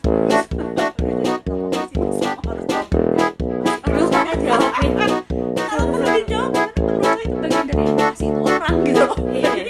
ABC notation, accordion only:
X:1
M:2/4
L:1/8
Q:"Swing" 1/4=125
K:E
V:1 name="Accordion"
z [A,=DF] z [A,DF] | z [B,DF] z [B,DF] | z [B,=D=G] z [B,DG] | z [B,EG] z [B,EG] |
z [CEA] z [CEA] | z [B,DF] z [B,DF] | z [B,EG] z [B,EG] | z [CEA] z [CEA] |
z [=DFA] z [DFA] | z [B,EG] z [B,EG] |]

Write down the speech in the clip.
fokus. Udah jadi ketua komisi masa mau harus jawabin tiap masih Aduh, kakak jawabin. kalau perlu dijawab karena menurut saya itu bagian dari edukasi itu orang gitu loh. Iya, jadi